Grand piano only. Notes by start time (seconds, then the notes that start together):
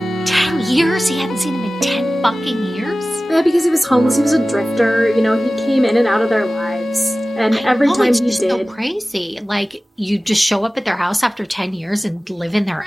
Already playing: A2
0.79 F#3
1.80 B3 C#4 B4
3.91 A2
3.97 A3
4.04 C#4
4.11 E4
4.18 A4
4.25 E5